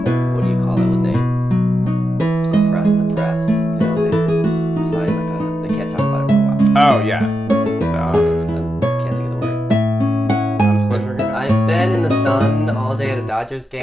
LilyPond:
\new Staff \with { instrumentName = "Nylon-string guitar" } { \time 6/8 \key e \major \tempo 4. = 64 << { <e' b'>4. r4. | b'8 dis''4 cis''4 b'16 gis'16 | a'16 gis'16 fis'8. a'16 b'4. | cis''8 e''4 dis''4 cis''16 a'16 |
b'8 gis'4 cis''4 dis''8 | e''4 fis''8 gis''4 e''8 | cis''8. b'16 dis''16 cis''16 dis''8 r4 | } \\ { b,8 fis8 <fis e'>8 b,8 fis8 <fis dis'>8 | e8 gis8 <gis gis'>8 e8 a8 <a fis'>8 | e8 a8 dis'8 a8 dis'8 a8 | cis8 gis8 <gis cis'>8 a,8 a8 <a cis'>8 |
e,8 b8 e'8 b,8 b8 e'8 | a,8 cis'8 <cis' e'>8 gis,8 b8 <b e'>8 | a,8 cis'8 <cis' fis'>8 a,8 b8 <b fis'>8 | } >> }